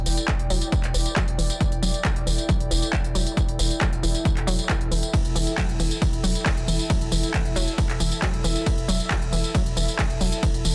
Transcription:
Already playing: ambient pad E4 A4 D5 G5
0.06 sub bass E1, synth arpeggio sound E3, open hi-hat, tambourine
0.17 closed hi-hat, tambourine
0.28 synth arpeggio sound E3, kick, clap, closed hi-hat, tambourine
0.39 sub bass E1, closed hi-hat
0.50 sub bass E1, synth arpeggio sound F#3, open hi-hat, tambourine
0.62 closed hi-hat, tambourine
0.72 synth arpeggio sound E3, kick, closed hi-hat, tambourine
0.84 sub bass E1, clap, closed hi-hat
0.94 sub bass E1, synth arpeggio sound E3, open hi-hat, tambourine
1.06 closed hi-hat, tambourine
1.16 synth arpeggio sound F#3, kick, clap, closed hi-hat, tambourine
1.28 sub bass E1, closed hi-hat
1.38 sub bass E1, synth arpeggio sound E3, open hi-hat, tambourine
1.50 closed hi-hat, tambourine
1.60 synth arpeggio sound E3, kick, closed hi-hat, tambourine
1.72 sub bass E1, closed hi-hat
1.82 sub bass E1, synth arpeggio sound F#3, open hi-hat, tambourine
1.94 closed hi-hat, tambourine
2.05 synth arpeggio sound E3, kick, clap, closed hi-hat, tambourine
2.16 sub bass E1, closed hi-hat
2.27 sub bass E1, synth arpeggio sound E3, open hi-hat, tambourine
2.38 closed hi-hat, tambourine
2.49 synth arpeggio sound F#3, kick, closed hi-hat, tambourine
2.60 sub bass E1, closed hi-hat
2.71 sub bass E1, synth arpeggio sound E3, open hi-hat, tambourine
2.82 closed hi-hat, tambourine
2.93 synth arpeggio sound E3, kick, clap, closed hi-hat, tambourine
3.04 sub bass E1, closed hi-hat
3.15 sub bass E1, synth arpeggio sound F#3, open hi-hat, tambourine
3.27 closed hi-hat, tambourine
3.37 synth arpeggio sound E3, kick, closed hi-hat, tambourine
3.48 sub bass E1, closed hi-hat
3.59 sub bass E1, synth arpeggio sound E3, open hi-hat, tambourine
3.71 closed hi-hat, tambourine
3.81 synth arpeggio sound F#3, kick, clap, closed hi-hat, tambourine
3.92 sub bass E1, closed hi-hat
4.03 sub bass E1, synth arpeggio sound E3, open hi-hat, tambourine
4.15 closed hi-hat, tambourine
4.25 synth arpeggio sound E3, kick, closed hi-hat, tambourine
4.37 sub bass E1, clap, closed hi-hat
4.47 sub bass E1, synth arpeggio sound F#3, open hi-hat, tambourine
4.59 closed hi-hat, tambourine
4.69 synth arpeggio sound E3, kick, clap, closed hi-hat, tambourine
4.81 sub bass E1, closed hi-hat
4.91 sub bass E1, synth arpeggio sound E3, open hi-hat, tambourine
5.03 closed hi-hat, tambourine
5.13 synth arpeggio sound E3, kick, closed hi-hat, ride, tambourine
5.25 sub bass E1, closed hi-hat
5.35 sub bass E1, synth arpeggio sound E3, open hi-hat, tambourine
5.47 closed hi-hat, tambourine
5.58 synth arpeggio sound F#3, kick, clap, closed hi-hat, ride, tambourine
5.69 sub bass E1, closed hi-hat
5.76 ambient pad E5
5.80 sub bass E1, synth arpeggio sound E3, open hi-hat, tambourine
5.91 closed hi-hat, tambourine
6.02 synth arpeggio sound E3, kick, closed hi-hat, ride, tambourine
6.13 sub bass E1, closed hi-hat
6.24 sub bass E1, synth arpeggio sound F#3, open hi-hat, tambourine
6.35 closed hi-hat, tambourine
6.46 synth arpeggio sound E3, kick, clap, closed hi-hat, ride, tambourine
6.57 sub bass E1, closed hi-hat
6.68 sub bass E1, synth arpeggio sound E3, open hi-hat, tambourine
6.79 closed hi-hat, tambourine
6.90 synth arpeggio sound F#3, kick, closed hi-hat, ride, tambourine
7.01 sub bass E1, closed hi-hat
7.12 sub bass E1, synth arpeggio sound E3, open hi-hat, tambourine
7.23 closed hi-hat, tambourine
7.34 synth arpeggio sound E3, kick, clap, closed hi-hat, ride, tambourine
7.45 sub bass E1, closed hi-hat
7.56 sub bass E1, synth arpeggio sound F#3, open hi-hat, tambourine
7.68 closed hi-hat, tambourine
7.78 synth arpeggio sound E3, kick, closed hi-hat, ride, tambourine
7.89 sub bass E1, clap, closed hi-hat
8.00 sub bass E1, synth arpeggio sound E3, open hi-hat, tambourine
8.12 closed hi-hat, tambourine
8.22 synth arpeggio sound F#3, kick, clap, closed hi-hat, ride, tambourine
8.34 sub bass E1, closed hi-hat
8.44 sub bass E1, synth arpeggio sound E3, open hi-hat, tambourine
8.56 closed hi-hat, tambourine
8.66 synth arpeggio sound E3, kick, closed hi-hat, ride, tambourine
8.78 sub bass E1, closed hi-hat
8.88 sub bass E1, synth arpeggio sound F#3, open hi-hat, tambourine
9.00 closed hi-hat, tambourine
9.10 synth arpeggio sound E3, kick, clap, closed hi-hat, ride
9.22 sub bass E1, closed hi-hat
9.32 sub bass E1, synth arpeggio sound E3, open hi-hat, tambourine
9.44 closed hi-hat, tambourine
9.54 synth arpeggio sound F#3, kick, closed hi-hat, ride, tambourine
9.66 sub bass E1, closed hi-hat
9.76 sub bass E1, synth arpeggio sound E3, open hi-hat, tambourine
9.88 closed hi-hat, tambourine
9.99 synth arpeggio sound E3, kick, clap, closed hi-hat, ride, tambourine
10.10 sub bass E1, closed hi-hat
10.21 sub bass E1, synth arpeggio sound F#3, open hi-hat, tambourine
10.32 closed hi-hat, tambourine
10.43 synth arpeggio sound E3, kick, closed hi-hat, ride, tambourine
10.54 sub bass E1, closed hi-hat
10.65 sub bass E1, synth arpeggio sound E3, open hi-hat, tambourine

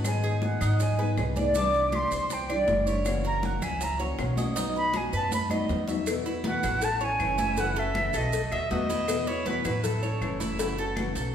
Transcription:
Already playing: upright bass G#2, cuban tres B4
0.03 nylon-string guitar D#3 G#3 B3 D#4 G#4, flute G#5, high bongo, high conga, claves, maracas
0.23 cuban tres G#4, high conga, maracas
0.42 flute F#5, high bongo, high conga, maracas
0.61 upright bass G#2, cuban tres D#4, high conga, low conga, claves, maracas
0.80 flute G#5, muted nylon-string guitar stroke, high bongo, high conga, maracas
0.99 nylon-string guitar G#3 B3 D#4 G#4, cuban tres B4, high conga, maracas
1.17 upright bass C2, nylon-string guitar G#3 B3 D#4 G#4, high bongo, low bongo, high conga, claves, maracas
1.36 nylon-string guitar G#3 B3 D#4 G#4, cuban tres D5, high conga, maracas
1.54 nylon-string guitar C3 E3 G3 D4 E4, cuban tres D4, flute D6, high bongo, high conga, maracas
1.73 high bongo, high conga, maracas
1.92 cuban tres G4, flute C6, high bongo, high conga, claves, maracas
2.11 upright bass C2, cuban tres C5, high bongo, high conga, maracas
2.30 flute G5, muted nylon-string guitar stroke, high bongo, high conga, maracas
2.49 nylon-string guitar E3 G3 D4 E4, cuban tres D5, high conga, claves, maracas
2.68 upright bass F#1, nylon-string guitar E3 G3 D4 E4, high bongo, low bongo, high conga, maracas
2.87 nylon-string guitar E3 G3 D4 E4, cuban tres C#5, high bongo, maracas
3.05 nylon-string guitar C#3 E3 A#3 C#4 F#4, high bongo, high conga, claves, maracas
3.24 cuban tres A#4, flute A#5, high conga, maracas
3.43 flute F#5, high bongo, high conga, maracas
3.62 upright bass C#2, cuban tres E4, flute G#5, high conga, low conga, claves, maracas
3.81 flute A#5, muted nylon-string guitar stroke, high bongo, high conga, maracas
3.99 nylon-string guitar E3 A#3 C#4 F#4, cuban tres C#5, high conga, maracas
4.18 upright bass B1, nylon-string guitar E3 A#3 C#4 F#4, high bongo, low bongo, high conga, claves, maracas
4.37 nylon-string guitar E3 A#3 C#4 F#4, cuban tres D#5, high conga, maracas
4.55 nylon-string guitar B2 F#3 B3 D#4 F#4, cuban tres D#4, high bongo, high conga, maracas
4.75 flute B5, high bongo, high conga, maracas
4.94 cuban tres F#4, flute G#5, high bongo, high conga, claves, maracas
5.13 upright bass F#2, cuban tres B4, flute A5, high bongo, high conga, maracas
5.31 flute B5, muted nylon-string guitar stroke, high bongo, high conga, maracas
5.50 nylon-string guitar F#3 B3 D#4 F#4, cuban tres D#5, high conga, claves, maracas
5.69 upright bass E2, nylon-string guitar F#3 B3 D#4 F#4, high bongo, low bongo, low conga, maracas
5.88 nylon-string guitar F#3 B3 D#4 F#4, cuban tres E5, high bongo, low conga, maracas
6.07 nylon-string guitar B2 E3 B3 E4 F#4, cowbell, high conga, claves, maracas
6.25 nylon-string guitar B3 E4 F#4, cuban tres E4, high conga, maracas
6.44 nylon-string guitar B2 E3 B3 E4 F#4, cuban tres B4, flute F#5, cowbell, high conga, maracas
6.62 upright bass A1, nylon-string guitar B3 E4 F#4, cuban tres E4, cowbell, high conga, low conga, claves, maracas
6.82 flute A5, muted nylon-string guitar stroke, cowbell, high conga, maracas
7.01 nylon-string guitar A3 C#4 E4, cuban tres C#5, flute G#5, high conga, maracas
7.19 upright bass F#1, nylon-string guitar E3 A3 C#4 E4, cowbell, high conga, claves, maracas
7.38 cuban tres E4, cowbell, high conga, maracas
7.57 nylon-string guitar C#3 E3 A3 C#4 F#4, cuban tres E4, flute F#5, cowbell, high conga, maracas
7.76 nylon-string guitar A3 C#4 F#4, cuban tres A4, flute E5, high conga, maracas
7.95 nylon-string guitar C#3 E3 A3 C#4 F#4, cowbell, high conga, claves, maracas
8.13 upright bass B1, nylon-string guitar A3 C#4 F#4, cuban tres A4, flute D#5, cowbell, high conga, maracas
8.33 muted nylon-string guitar stroke, cowbell, high conga, maracas
8.51 upright bass D#2, nylon-string guitar A3 B3 F#4, cuban tres D#5, trumpet E5, high conga, claves, maracas
8.70 upright bass E2, nylon-string guitar B2 D#3 A3 B3 F#4, cuban tres F#4, trumpet D#5, cowbell, high conga, maracas
8.89 cuban tres E4, cowbell, high conga, maracas
9.07 nylon-string guitar B2 E3 B3 E4 F#4, cowbell, high conga, claves, maracas
9.26 nylon-string guitar B3 E4 F#4, cuban tres E4, trumpet C#5, high conga, maracas
9.46 nylon-string guitar B2 E3 B3 E4 F#4, cuban tres B4, trumpet B4, cowbell, high conga, maracas
9.65 upright bass A1, nylon-string guitar B3 E4 F#4, cuban tres E4, cowbell, high conga, low conga, claves, maracas
9.83 trumpet A4, muted nylon-string guitar stroke, cowbell, high conga, low conga, maracas
10.02 nylon-string guitar A3 C#4 E4, cuban tres C#5, high conga, maracas
10.21 upright bass F#1, nylon-string guitar E3 A3 C#4 E4, cowbell, high conga, claves, maracas
10.40 cuban tres E4, cowbell, high conga, maracas
10.59 nylon-string guitar C#3 E3 A3 C#4 F#4, cuban tres E4, cowbell, high conga, maracas
10.77 nylon-string guitar A3 C#4 F#4, cuban tres A4, high conga, maracas
10.96 nylon-string guitar C#3 E3 A3 C#4 F#4, cowbell, high conga, claves, maracas
11.15 upright bass B1, nylon-string guitar A3 C#4 F#4, cuban tres A4, cowbell, high conga, maracas

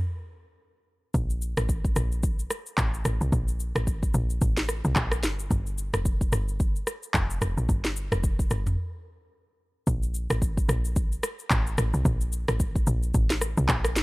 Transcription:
1.14 log drum bass A#1, kick, shaker
1.30 shaker
1.42 shaker
1.57 log drum bass A1, cross-stick, shaker
1.69 kick, shaker
1.85 kick, shaker
1.96 log drum bass A#1, cross-stick, shaker
2.12 shaker
2.23 kick, shaker
2.39 shaker
2.50 cross-stick, shaker
2.66 shaker
2.78 log drum bass A1, kick, clap, shaker
2.94 shaker
3.05 log drum bass A1, cross-stick, shaker
3.21 log drum bass C2, shaker
3.32 log drum bass A#1, kick, shaker
3.48 shaker
3.60 shaker
3.75 log drum bass A1, cross-stick, shaker
3.87 kick, shaker
4.03 kick, shaker
4.14 log drum bass A#1, shaker
4.30 shaker
4.41 log drum bass A1, kick, shaker
4.57 snare, shaker
4.69 cross-stick, shaker
4.85 log drum bass C2, shaker
4.96 log drum bass A#1, kick, clap, shaker
5.12 cross-stick, shaker
5.23 log drum bass G1, snare, shaker
5.39 shaker
5.51 log drum bass G1, kick, shaker
5.66 shaker
5.78 shaker
5.94 log drum bass F1, cross-stick, shaker
6.05 kick, shaker
6.21 kick, shaker
6.32 log drum bass G1, cross-stick, shaker
6.48 shaker
6.60 kick, shaker
6.76 shaker
6.87 cross-stick, shaker
7.03 shaker
7.14 log drum bass F1, kick, clap, shaker
7.30 shaker
7.42 log drum bass F1, cross-stick, shaker
7.57 log drum bass A#1, shaker
7.69 log drum bass G1, kick, shaker
7.85 snare, shaker
7.96 shaker
8.12 log drum bass F1, cross-stick, shaker
8.24 kick, shaker
8.39 kick, shaker
8.51 log drum bass G1, cross-stick, shaker
8.67 mid tom, shaker
9.87 log drum bass A#1, kick, shaker
10.03 shaker
10.14 shaker
10.30 log drum bass A1, cross-stick, shaker
10.42 kick, shaker
10.57 kick, shaker
10.69 log drum bass A#1, cross-stick, shaker
10.85 shaker
10.96 kick, shaker
11.12 shaker
11.23 cross-stick, shaker
11.39 shaker
11.51 log drum bass A1, kick, clap, shaker
11.67 shaker
11.78 log drum bass A1, cross-stick, shaker
11.94 log drum bass C2, shaker
12.05 log drum bass A#1, kick, shaker
12.21 shaker
12.32 shaker
12.48 log drum bass A1, cross-stick, shaker
12.60 kick, shaker
12.76 kick, shaker
12.87 log drum bass A#1, shaker
13.03 shaker
13.14 log drum bass A1, kick, shaker
13.30 snare, shaker
13.41 cross-stick, shaker
13.57 log drum bass C2, shaker
13.69 log drum bass A#1, kick, clap, shaker
13.85 cross-stick, shaker
13.96 log drum bass G1, snare, shaker

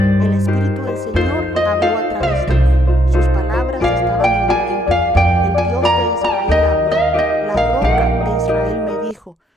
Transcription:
Already playing: upright bass G2, ukulele D#4 G4 A#4 C5 D5
0.20 ukulele D#4 G4 C5
0.47 ukulele D#4 G4 A#4 C5
0.87 ukulele D#4 G4 C5
1.14 upright bass F2, ukulele D#4 F4 A4 C5
1.55 ukulele D#4 F4 C5 D#5
1.81 ukulele D#4 F4 A4 C5 F5
2.20 upright bass C2, ukulele D#4 F4 C5 D5
2.47 upright bass C2, ukulele D#4 F4 A4 C5
2.87 ukulele D#4 F4 C5
3.13 ukulele D#4 F4 A4 C5
3.54 ukulele D#4 F4 C5
3.80 upright bass A#1, ukulele F4 G#4 A#4 D5 F5
4.20 ukulele F4 G#4 D5 G5
4.48 ukulele F4 G#4 A#4 D5 G#5
4.86 upright bass F2, ukulele F4 G#4 D5
4.91 ukulele F5
5.14 upright bass F2, ukulele F4 G#4 A#4 D5 G5
5.54 ukulele F4 G#4 D5 G#5
5.81 ukulele F4 G#4 A#4 D5 A#5
6.21 ukulele F4 G#4 D5 G5
6.48 upright bass D#2, ukulele D#4 G4 A#4 D#5
6.87 ukulele D#4 A#4 D#5
6.92 ukulele F5
7.14 ukulele D#4 G4 A#4 D#5
7.19 ukulele D#5
7.54 upright bass A#1, ukulele D#4 A#4 D#5 F5
7.81 upright bass A#1, steel-string acoustic guitar A#3, ukulele D#4 G4 A#4 D#5 G5
8.20 ukulele D#4 A#4 D#5
8.48 ukulele D#4 G4 A#4 D#5
8.88 ukulele D#4 A#4 D#5

